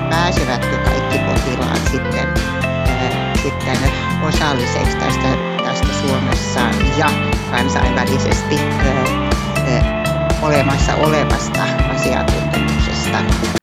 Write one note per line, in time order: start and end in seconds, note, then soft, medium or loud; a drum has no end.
0.00 0.11 C2 medium
0.00 0.10 C3 medium
0.00 0.11 E3 medium
0.00 0.35 E3 medium
0.00 0.11 G3 medium
0.00 0.60 D4 medium
0.00 0.85 G4 medium
0.00 0.37 E5 loud
0.12 0.36 C2 medium
0.12 0.34 C3 medium
0.12 0.34 E3 medium
0.12 closed hi-hat medium
0.36 0.61 C2 medium
0.36 0.60 C3 medium
0.36 0.60 E3 medium
0.36 0.61 G3 medium
0.36 0.63 D5 medium
0.36 kick loud
0.36 snare loud
0.36 closed hi-hat medium
0.61 0.86 C2 medium
0.61 0.85 C3 medium
0.61 0.85 E3 medium
0.61 1.10 D4 medium
0.61 0.87 C5 medium
0.61 closed hi-hat medium
0.85 1.10 A1 medium
0.85 1.10 C3 medium
0.85 1.10 E3 medium
0.85 1.90 G4 medium
0.85 1.13 C5 medium
0.85 kick loud
0.85 closed hi-hat medium
1.11 1.36 G1 medium
1.11 1.35 C3 medium
1.11 1.35 E3 medium
1.11 1.36 G3 medium
1.11 1.60 D4 medium
1.11 1.58 E5 medium
1.11 closed hi-hat medium
1.36 1.59 C2 medium
1.36 1.60 C3 medium
1.36 1.60 E3 medium
1.36 kick loud
1.36 snare loud
1.36 closed hi-hat medium
1.60 1.85 E2 medium
1.60 1.85 C3 medium
1.60 1.85 E3 medium
1.60 1.86 D4 medium
1.60 closed hi-hat medium
1.74 snare medium
1.85 2.09 F1 medium
1.85 2.10 F3 medium
1.85 2.10 A3 medium
1.85 2.11 C4 medium
1.85 2.04 C5 medium
1.85 kick loud
1.85 closed hi-hat medium
2.05 2.12 B4 medium
2.10 2.35 D2 medium
2.10 2.34 F3 medium
2.10 2.34 A3 medium
2.10 2.59 C5 medium
2.10 closed hi-hat medium
2.36 2.60 F1 medium
2.36 2.60 F3 medium
2.36 2.60 A3 medium
2.36 2.61 C4 medium
2.36 kick medium
2.36 snare loud
2.36 closed hi-hat medium
2.60 2.85 F1 medium
2.60 2.85 F3 medium
2.60 2.85 A3 medium
2.60 3.10 C4 medium
2.60 2.88 E5 medium
2.60 closed hi-hat medium
2.85 3.10 A1 loud
2.85 3.09 F3 medium
2.85 3.09 A3 medium
2.85 4.11 G4 medium
2.85 3.38 F5 loud
2.85 kick loud
2.85 closed hi-hat medium
3.10 3.35 C2 medium
3.10 3.35 F3 medium
3.10 3.36 A3 medium
3.10 3.36 C4 medium
3.10 closed hi-hat medium
3.35 3.60 F1 medium
3.35 3.59 F3 medium
3.35 3.59 A3 medium
3.35 3.72 C5 medium
3.35 kick loud
3.35 snare loud
3.35 closed hi-hat medium
3.60 3.84 F1 medium
3.60 3.83 F3 medium
3.60 3.83 A3 medium
3.60 4.58 C4 medium
3.60 closed hi-hat medium
3.73 snare medium
3.85 4.09 F1 medium
3.85 4.09 F3 medium
3.85 4.09 A3 medium
3.85 4.10 C4 medium
3.85 4.33 C5 medium
3.85 kick loud
3.85 closed hi-hat medium
4.10 4.33 F1 medium
4.10 4.33 F3 medium
4.10 4.33 A3 medium
4.10 closed hi-hat medium
4.34 4.57 F3 medium
4.34 4.58 A3 medium
4.34 4.59 C4 medium
4.34 4.62 B4 medium
4.34 kick medium
4.34 snare medium
4.34 closed hi-hat medium
4.58 4.83 F1 medium
4.58 4.82 F3 medium
4.58 4.82 A3 medium
4.58 5.08 C4 medium
4.58 closed hi-hat medium
4.64 4.86 A4 medium
4.83 5.08 D2 loud
4.83 5.06 F3 medium
4.83 5.07 A3 medium
4.83 5.85 G4 medium
4.83 5.57 G4 medium
4.83 kick loud
4.83 closed hi-hat medium
5.08 5.33 C2 medium
5.08 5.32 F3 medium
5.08 5.32 A3 medium
5.08 5.33 C4 medium
5.08 5.56 C5 medium
5.08 closed hi-hat medium
5.33 5.57 F3 medium
5.33 5.57 A3 medium
5.58 5.81 F3 medium
5.58 5.82 A3 medium
5.58 5.84 C4 medium
5.58 6.32 D5 medium
5.82 6.04 G1 medium
5.82 6.07 G3 medium
5.82 6.07 A3 medium
5.82 6.08 D4 loud
5.82 kick loud
5.82 crash loud
6.08 6.29 G1 medium
6.08 6.31 G3 medium
6.08 6.32 A3 medium
6.08 closed hi-hat medium
6.32 6.56 G3 medium
6.32 6.56 A3 medium
6.32 6.80 B4 medium
6.32 kick loud
6.32 snare loud
6.58 6.79 D2 medium
6.58 6.82 G3 medium
6.58 6.83 A3 medium
6.58 6.83 D4 medium
6.58 closed hi-hat medium
6.71 snare soft
6.80 7.03 G1 loud
6.80 7.06 G3 medium
6.80 7.06 A3 medium
6.80 8.81 D4 medium
6.80 7.03 A4 medium
6.80 kick loud
7.05 7.28 G1 medium
7.05 7.31 G3 medium
7.05 7.57 A4 medium
7.05 closed hi-hat medium
7.09 7.32 A3 medium
7.09 7.32 D4 loud
7.32 7.56 G3 medium
7.32 7.56 A3 medium
7.32 kick loud
7.32 snare loud
7.57 7.78 F2 medium
7.57 7.81 G3 medium
7.57 7.81 A3 medium
7.57 8.35 B4 medium
7.57 closed hi-hat medium
7.82 8.03 F2 medium
7.82 8.07 G3 medium
7.82 8.07 A3 medium
7.82 8.07 D4 medium
7.82 kick loud
8.07 8.28 G1 medium
8.07 8.31 G3 medium
8.07 8.31 A3 medium
8.07 closed hi-hat loud
8.31 8.53 G1 medium
8.31 8.56 G3 medium
8.31 8.56 A3 medium
8.31 8.79 A4 medium
8.31 kick loud
8.31 snare loud
8.56 8.77 G1 medium
8.56 8.81 G3 medium
8.56 8.81 A3 medium
8.56 8.82 D4 medium
8.56 closed hi-hat loud
8.70 snare soft
8.79 9.02 G1 loud
8.79 9.05 G3 medium
8.79 9.05 A3 medium
8.79 10.10 D4 medium
8.79 9.07 G4 medium
8.79 kick loud
9.05 9.27 C2 medium
9.05 9.31 G3 medium
9.05 9.31 A3 medium
9.05 9.32 D4 medium
9.05 9.56 D5 loud
9.05 closed hi-hat loud
9.31 9.55 G3 medium
9.31 9.55 A3 medium
9.31 kick loud
9.31 snare loud
9.55 9.77 D2 medium
9.55 9.80 D3 loud
9.55 9.80 F3 medium
9.55 9.81 A3 loud
9.55 10.03 E5 loud
9.55 closed hi-hat medium
9.81 10.02 D2 medium
9.81 10.05 D3 medium
9.81 10.06 F3 medium
9.81 10.06 A3 medium
9.81 kick loud
10.05 10.26 D2 medium
10.05 10.29 D3 medium
10.05 10.30 E3 medium
10.05 10.30 F3 medium
10.05 10.52 E5 loud
10.05 closed hi-hat medium
10.30 10.54 D3 medium
10.30 11.29 E3 medium
10.30 10.54 F3 medium
10.30 kick loud
10.30 snare loud
10.54 10.76 A1 loud
10.54 10.80 D3 medium
10.54 10.80 F3 medium
10.54 10.81 A3 medium
10.54 11.02 F5 loud
10.54 closed hi-hat medium
10.69 snare soft
10.80 11.01 D2 loud
10.80 11.04 D3 medium
10.80 11.05 F3 medium
10.80 12.05 F4 medium
10.80 kick loud
11.03 11.26 D2 medium
11.03 11.29 D3 medium
11.03 11.30 F3 medium
11.03 11.30 A3 loud
11.03 11.51 D5 loud
11.03 closed hi-hat medium
11.30 11.51 D2 medium
11.30 11.53 D3 medium
11.30 12.04 E3 medium
11.30 11.54 F3 medium
11.30 kick loud
11.30 snare loud
11.54 11.75 C3 medium
11.54 11.78 D3 medium
11.54 11.78 F3 medium
11.54 12.54 A3 medium
11.54 11.77 E5 loud
11.54 closed hi-hat medium
11.79 12.00 C3 medium
11.79 12.03 D3 medium
11.79 12.04 F3 medium
11.79 12.04 A3 loud
11.79 12.01 E5 loud
11.79 kick loud
12.02 12.25 D2 medium
12.02 12.27 D3 medium
12.02 12.29 E3 medium
12.02 12.28 F3 medium
12.02 12.53 E5 loud
12.02 closed hi-hat medium
12.28 12.50 D2 medium
12.28 12.52 D3 medium
12.28 13.29 E3 medium
12.28 12.53 F3 medium
12.28 kick loud
12.28 snare loud
12.54 12.76 D2 medium
12.54 12.78 D3 medium
12.54 12.78 F3 medium
12.54 12.79 A3 loud
12.54 13.25 F5 loud
12.54 closed hi-hat medium
12.67 snare soft
12.79 13.00 D2 loud
12.79 13.02 D3 medium
12.79 13.03 F3 medium
12.79 13.58 F4 medium
12.79 kick loud
13.04 13.25 G2 medium
13.04 13.28 D3 medium
13.04 13.29 F3 loud
13.04 13.29 A3 loud
13.04 closed hi-hat loud
13.29 13.50 F2 medium
13.29 13.52 D3 medium
13.29 13.58 E3 medium
13.29 13.53 F3 medium
13.29 kick loud
13.29 snare medium
13.42 snare medium
13.55 13.58 A1 medium
13.55 snare medium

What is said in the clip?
pääsevätkö kaikki potilaat sitten, sitten osalliseksi tästä, tästä Suomessa ja kansainvälisesti olemassa olevasta asiantuntemuksesta.